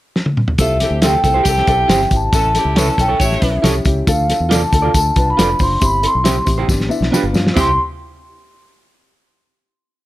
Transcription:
0.16 snare
0.26 high tom
0.37 mid tom
0.48 floor tom
0.58 C2 A3 C4 E4 F4 G4 A4 E5, kick, closed hi-hat, tambourine, muted conga, low conga
0.69 high conga
0.80 E3 C4 E4 G4 A4, snare, closed hi-hat, tambourine
0.91 D2
1.02 A3 C4 E4 F4 G4 A4 C5, snare, closed hi-hat, tambourine, high conga
1.06 G5
1.13 high conga
1.22 C2 A3 C4 E4 F4 A4, kick, closed hi-hat, tambourine, low conga
1.34 E4 G4 C5, high conga
1.43 C2 E3 C4 E4 G4, kick, closed hi-hat, tambourine
1.48 A4 G5
1.58 snare
1.67 B1 C4 E4 A4, kick, closed hi-hat, tambourine
1.88 G1 C4 E4 G4 C5, snare, closed hi-hat, tambourine, high conga
2.00 snare
2.11 G#1 C4 E4 G4, kick, closed hi-hat, tambourine, low conga
2.16 A5
2.33 A1 E3 C#4 E4 A4, kick, closed hi-hat, tambourine, low conga
2.43 high conga
2.54 G3 C#4 E4 G4 A4, snare, closed hi-hat, tambourine
2.65 C#2
2.76 E3 C#4 E4 A4 B4 C#5, snare, closed hi-hat, tambourine, muted conga, high conga
2.87 high conga
2.98 B1 E3 C#4 E4 A4 G5, kick, closed hi-hat, tambourine, muted conga, low conga
3.08 E4 A4 C#5, high conga
3.19 A1 A3 C#4 E4 G4 C#5, kick, closed hi-hat, tambourine, muted conga
3.23 E5
3.32 snare
3.42 B1 C#4 E4 B4, kick, closed hi-hat, tambourine, muted conga
3.62 C2 C#4 E4 G4 A4 C#5, snare, closed hi-hat, tambourine, muted conga, high conga
3.84 C#2 C#4 E4 G4, kick, closed hi-hat, tambourine, low conga
4.07 D2 D4 F4 A4 F5, kick, closed hi-hat, tambourine, low conga
4.18 high conga
4.28 D4 F4 A4, snare, closed hi-hat, tambourine
4.40 E2
4.49 D4 F4 A4 D5 A5, snare, closed hi-hat, tambourine, muted conga, high conga
4.62 high conga
4.72 D2 D4 F4 A4, kick, closed hi-hat, tambourine, low conga
4.82 F4 A4 D5, high conga
4.94 D2 D4 F4 A4 A5, kick, closed hi-hat, tambourine
5.16 C2 D4 F4 B4, kick, closed hi-hat, tambourine, muted conga
5.30 B5
5.37 F1 D4 F4 A4 B4 D5, snare, closed hi-hat, tambourine, muted conga, high conga
5.59 F#1 D4 F4 C5 C6, kick, open hi-hat, tambourine, low conga
5.80 G1 C4 E4 G4, kick, closed hi-hat, tambourine, low conga
5.85 B5
5.92 high conga
6.01 C4 E4 A4, closed hi-hat, tambourine
6.06 C6
6.15 B1
6.24 C4 E4 G4 C5, snare, closed hi-hat, tambourine, muted conga, high conga
6.36 high conga
6.44 A1 C4 E4 G4, kick, closed hi-hat, tambourine, muted conga, low conga
6.58 E4 G4 C5, high conga
6.67 G1 B3 D4 G4, kick, snare, tambourine, muted conga
6.80 A1, snare
6.89 B3 D4 E4, tambourine, muted conga
7.01 B1, snare
7.11 B3 D4 F4 G4 B4, snare, tambourine, high conga
7.23 G1
7.33 G2 B3 D4 F4, snare, tambourine, muted conga, low conga
7.47 snare
7.54 C2 E3 C4 E4 G4 C5, kick, floor tom, tambourine, splash, high conga
7.59 C6

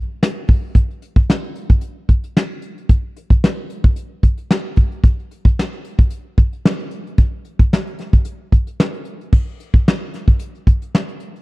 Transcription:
0.23 snare, closed hi-hat
0.47 kick, open hi-hat
0.75 kick, closed hi-hat
0.90 closed hi-hat
1.02 closed hi-hat
1.16 kick, closed hi-hat
1.30 snare
1.55 closed hi-hat
1.70 kick, closed hi-hat
1.81 closed hi-hat
2.09 kick, closed hi-hat
2.24 closed hi-hat
2.37 snare
2.62 closed hi-hat
2.78 closed hi-hat
2.89 kick, closed hi-hat
3.16 closed hi-hat
3.30 kick, closed hi-hat
3.44 snare
3.70 closed hi-hat
3.84 kick, closed hi-hat
3.96 closed hi-hat
4.23 kick, closed hi-hat
4.38 closed hi-hat
4.51 snare
4.76 kick, closed hi-hat
4.92 closed hi-hat
5.04 kick, closed hi-hat
5.19 closed hi-hat
5.31 closed hi-hat
5.45 kick, closed hi-hat
5.59 snare
5.73 closed hi-hat
5.85 closed hi-hat
5.99 kick, closed hi-hat
6.10 closed hi-hat
6.38 kick, closed hi-hat
6.53 closed hi-hat
6.65 snare
6.79 closed hi-hat
6.91 closed hi-hat
7.07 closed hi-hat
7.18 kick, closed hi-hat
7.45 closed hi-hat
7.59 kick, closed hi-hat
7.73 snare
7.87 closed hi-hat
7.99 snare, closed hi-hat
8.13 kick, closed hi-hat
8.25 closed hi-hat
8.52 kick, closed hi-hat
8.67 closed hi-hat
8.80 snare
8.94 closed hi-hat
9.05 closed hi-hat
9.21 closed hi-hat
9.32 kick, crash
9.60 closed hi-hat
9.74 kick, closed hi-hat
9.88 snare
10.13 snare, closed hi-hat
10.28 kick, closed hi-hat
10.39 closed hi-hat
10.55 closed hi-hat
10.67 kick, closed hi-hat
10.82 closed hi-hat
10.95 snare
11.08 closed hi-hat
11.20 closed hi-hat
11.36 closed hi-hat

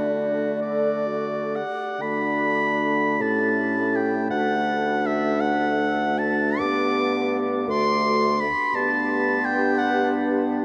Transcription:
Already playing: D3 A3 D4 F#4 D5
0.61 A4 D5
1.07 F#4
1.55 G4 F#5
1.99 D3 A3 D4 F#4 B5
3.21 A2 C#4 G4 A5
3.96 G5
4.30 D2 D4 F#4 F#5
5.06 E5
5.41 F#5
6.19 A5
6.57 G2 B3 G4 D6
7.68 D2 A3 F#4 C6
8.40 B5
8.75 G2 B3 D4 G4 A5
9.45 G5
9.79 F#5

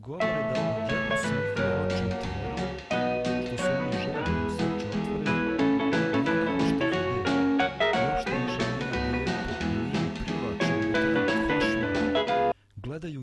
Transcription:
0.20 A1 C#3 E3 A3 C#4 A4 E5, ride
0.55 C#3 E3 A3 C#4 A4, hi-hat pedal, ride
0.76 A3 C#4 E4 A4
0.88 A1 C#3 E3 A3 C#4 A4 C#5, ride
1.10 A3 C#5
1.22 G#1 C#3 E3 A3 C#4 A4 B4, hi-hat pedal, ride
1.55 F#1 C#3 F#3 A#3 C#4 F#4 A#4, ride
1.90 C#3 F#3 A#3 C#4 F#4, hi-hat pedal, ride
2.10 A#3 C#4 F#4 A#4, ride
2.23 C#2 C#3 F#3 A#3 C#4 F#4, ride
2.44 A#3 C#4 F#4 A#4
2.57 C#3 F#3 A#3 C#4 F#4, hi-hat pedal, ride
2.78 ride
2.90 B1 B2 F#3 B3 D#4 F#4 B4 D#5, ride
3.24 B2 F#3 B3 D#4 F#4, hi-hat pedal, ride
3.46 ride
3.58 F#1 B2 F#3 B3 D#4 F#4 C#5, ride
3.78 B3 D#4 F#4 B4
3.92 B2 F#3 B3 D#4 F#4, hi-hat pedal, ride
4.14 E3 B4
4.25 E2 E3 G#3 B3 E4 G#4, ride
4.58 E3 G#3 B3 E4 G#4 B4, hi-hat pedal, ride
4.80 ride
4.92 C#2 E3 G#3 B3 E4 G#4, ride
5.02 D3 A4
5.25 B1 E3 G#3 B3 E4 G#4 B4, hi-hat pedal, ride
5.46 C#4 E4 A4 C#5
5.58 A1 C#3 E3 A3 C#4 E4 A4, ride
5.79 C#4 E4 A4
5.91 C#3 E3 A3 C#4 E4 A4 B4, snare, hi-hat pedal, ride
6.13 C#4 E4 A4, ride
6.25 E1 C#3 E3 A3 C#4 E4 A4 B4, ride
6.46 C#4 E4 A4
6.59 C#3 E3 A3 C#4 A4, snare, hi-hat pedal, ride
6.81 E4 A4 C#5, ride
6.92 F#1 C#3 F#3 A#3 C#4 F#4 C#5, ride
7.25 C#3 F#3 A#3 C#4 F#4 A#4, snare, hi-hat pedal, ride
7.59 C#2 C#3 F#3 A#3 C#4 F#4 A#4 C#5 F#5, ride
7.80 G#4 A#4 E5
7.93 C#3 F#3 A#3 C#4 F#4 A#4 C#5 F#5, snare, hi-hat pedal, ride
8.26 B1 B2 F#3 B3 D#4 F#4 A4 C#5, ride
8.48 A4 C#5
8.59 B2 F#3 B3 D#4 F#4 A4 C#5, snare, hi-hat pedal, ride
8.81 F#4 B4, ride
8.92 C#2 B2 F#3 B3 D#4 F#4 B4, ride
9.13 F#4 B4
9.26 D#2 B2 F#3 B3 D#4 F#4, snare, hi-hat pedal, ride
9.38 snare
9.48 snare, ride
9.60 E2 E3 G#3 B3 E4 G#4, ride
9.93 E3 G#3 B3 E4 G#4, snare, hi-hat pedal, ride
10.15 ride
10.27 C#2 E3 G#3 B3 E4 G#4, ride
10.60 B1 E3 G#3 B3 E4 G#4 C#5, snare, hi-hat pedal, ride
10.82 ride
10.94 A1 A3 C#4 E4 B4, ride
11.16 D4 F#4 B4
11.28 A3 C#4 E4 A4 B4 C#5, snare, hi-hat pedal, ride
11.48 D4 F#4 B4
11.60 E1 A3 C#4 E4 A4 B4 C#5, ride
11.80 D4 E4 B4
11.94 A3 C#4 E4 B4, snare, hi-hat pedal, ride
12.15 G#4 B4 E5
12.27 C#2 C#3 G#3 B3 F4 G#4 B4 F5, ride

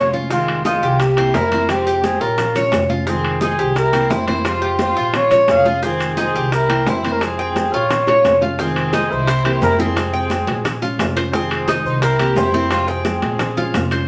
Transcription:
Already playing: F1 F3 G#3 C#4 F4 C#5
0.13 G#3 C#4 F4, high conga, maracas
0.30 C3 D#3 G#3 C4 F4, high bongo, high conga, maracas
0.48 high conga, high timbale
0.65 D#3 G#3 C4 D#4 F4, high bongo, high conga, low timbale, maracas
0.82 C2 G4, maracas
0.99 A#3 G4, muted nylon-string guitar stroke, high bongo, high conga, high timbale, maracas
1.17 E3 A#3 C4 E4, high conga, high timbale
1.34 F2 E3 A#3 C4 E4 A#4, high bongo, low bongo, high conga, low timbale, maracas
1.52 E3 A#3 C4 E4 C5, high conga, high timbale, maracas
1.69 C3 F3 G#3 C4 G4, high bongo, high conga, high timbale, maracas
1.86 G4, high bongo, high conga, maracas
2.03 F3 G#3 C4 G4 G#4, high bongo, high conga, high timbale, low timbale, maracas
2.20 A#1 C#4 F4 A#4, high bongo, high conga, maracas
2.38 muted nylon-string guitar stroke, high bongo, high conga, low conga, high timbale, maracas
2.55 G#3 C#4 F4 C#5, high bongo, high conga, low conga, high timbale, maracas
2.72 F1 F3 G#3 C#4 F4, high bongo, low bongo, high conga, high timbale, low timbale, maracas
2.89 G#3 C#4 F4, high conga, maracas
3.07 C3 D#3 G#3 C4 F4 G#4, high bongo, maracas
3.24 high conga, high timbale
3.41 D#3 G#3 C4 D#4 F4 G#4, high bongo, high conga, low timbale, maracas
3.59 C2 G4, maracas
3.75 E4 A#4, muted nylon-string guitar stroke, high bongo, high conga, high timbale, maracas
3.93 E3 A#3 C4 E4, high conga, high timbale, maracas
4.10 F2 E3 A#3 C4 E4 C5, high bongo, low bongo, high conga, low timbale, maracas
4.27 E3 A#3 C4 E4 C5, high conga, high timbale, maracas
4.44 C3 F3 G#3 C4 F4 G4 C5, high bongo, high conga, high timbale, maracas
4.62 G4, high bongo, high conga
4.79 F3 G#3 C4 F4 G4 C5, high bongo, high conga, high timbale, low timbale, maracas
4.96 A#1 F4, high bongo, maracas
5.13 F4 C#5, muted nylon-string guitar stroke, high bongo, high conga, low conga, high timbale, maracas
5.30 G#3 C#4 F4 C#5, high bongo, high conga, low conga, high timbale, maracas
5.48 F1 G#3 C#4 F4 G#4 F5, high bongo, low bongo, high conga, high timbale, low timbale, maracas
5.65 G#3 C#4 F4, high conga, maracas
5.83 C3 D#3 G#3 C4 F4 G#4, high bongo, high conga, maracas
6.00 high conga, high timbale, maracas
6.17 D#3 G#3 C4 D#4 F4 G#4, high bongo, high conga, low timbale, maracas
6.34 C2 G4, maracas
6.52 E4 A#4, muted nylon-string guitar stroke, high bongo, high conga, high timbale, maracas
6.69 E3 A#3 C4 E4, high conga, high timbale
6.86 F2 E3 A#3 C4 E4 C5, high bongo, low bongo, high conga, low timbale, maracas
7.03 E3 A#3 C4 E4 C5, high conga, high timbale, maracas
7.11 C#4 A#4
7.21 C3 F3 G#3 C4 G#4, high bongo, high conga, high timbale, maracas
7.39 G5, high bongo, high conga
7.55 F3 G#3 C4 G4, high bongo, high conga, high timbale, low timbale, maracas
7.72 A#1 F4 C#5, high bongo, high conga, maracas
7.90 muted nylon-string guitar stroke, high bongo, high conga, low conga, high timbale, maracas
8.07 G#3 C#4 F4 C#5, high bongo, high conga, high timbale
8.24 F1 F3 G#3 C#4 F4, low bongo, high conga, high timbale, low timbale, maracas
8.41 G#3 C#4 F4, low bongo, high conga, maracas
8.59 C3 D#3 G#3 C4 F4 G#4, high bongo, high conga, maracas
8.76 high bongo, high conga, high timbale, maracas
8.93 D#3 G#3 C4 D#4 F4, high bongo, high conga, high timbale, low timbale, maracas
9.10 C2 E4 C5, maracas
9.27 C4, muted nylon-string guitar stroke, high bongo, high conga, high timbale, maracas
9.44 E3 A#3 C4 E4 G4, high bongo, high conga, high timbale, maracas
9.61 F2 E3 A#3 E4 A#4, high bongo, low bongo, high conga, low timbale, maracas
9.78 E3 A#3 C4 E4 G#4, high bongo, high conga, maracas
9.96 C3 F3 G#3 C4, high bongo, high conga, high timbale, maracas
10.13 G5, high bongo, high conga, maracas
10.30 F3 G#3 C4, high bongo, high conga, high timbale, low timbale, maracas
10.47 A#1, high conga, high timbale, maracas
10.65 muted nylon-string guitar stroke, high bongo, high conga, low conga, high timbale, maracas
10.82 G#3 C#4 F4, high bongo, high conga, maracas
10.99 F1 F3 G#3 F4, high bongo, low bongo, high conga, high timbale, low timbale, maracas
11.16 G#3 C#4 F4 C5, high bongo, high conga, high timbale, maracas
11.33 C3 D#3 G#3 C4 F4 G#4, high bongo, high conga, maracas
11.51 high bongo, high conga, high timbale, maracas
11.68 D#3 G#3 C4 D#4 F4, high bongo, high conga, high timbale, low timbale, maracas
11.84 C2 D#4 C5, maracas
12.02 C4 E4 A#4, muted nylon-string guitar stroke, high bongo, high conga, high timbale, maracas
12.19 E3 A#3 C4 E4 G4, high bongo, high conga, high timbale, maracas
12.36 F2 E3 A#3 C4 E4 C5, high bongo, low bongo, high conga, low timbale, maracas
12.53 E3 A#3 C4 E4, high bongo, high conga, maracas
12.70 C3 F3 G#3 C4 F4 G4 C5, high bongo, high conga, high timbale, maracas
12.87 C4 G#4 G5, high bongo, high conga, maracas
13.05 F3 G#3 C4, high bongo, high conga, high timbale, low timbale, maracas
13.22 A#1, high conga, high timbale, maracas
13.39 muted nylon-string guitar stroke, high bongo, high conga, low conga, high timbale, maracas
13.57 G#3 C#4 F4, high bongo, high conga, low conga, maracas
13.73 F1 F3 G#3 C#4 F4, high bongo, low bongo, high conga, high timbale, low timbale, maracas
13.91 G#3 C#4 F4 C5, high bongo, high conga, high timbale, maracas

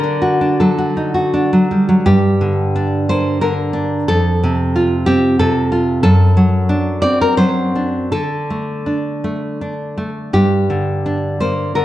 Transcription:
Already playing: D3 A#4
0.04 D4
0.22 F#4
0.41 D4
0.60 F#3 A4
0.78 F#4
0.97 D#4
1.14 F#4
1.34 D4
1.53 F#3
1.71 G3
1.89 F#3
2.06 G2 G4
2.41 D3
2.76 D4
3.09 A#3 C5
3.41 D3 A#4
3.73 D4
4.08 F2 A4
4.44 C3
4.76 F4
5.06 C4 G4
5.39 C3 A4
5.72 F4
6.03 F#2 A4
6.37 F#3
6.69 D4
7.02 C4 D5
7.21 A#4
7.37 F#3 C5
7.75 D4
8.12 D3 A4
8.50 A3
8.86 D4
9.24 A3
9.61 D4
9.98 A3
10.33 G2 G4
10.70 D3
11.06 D4
11.40 A#3 C5
11.75 D3 A#4

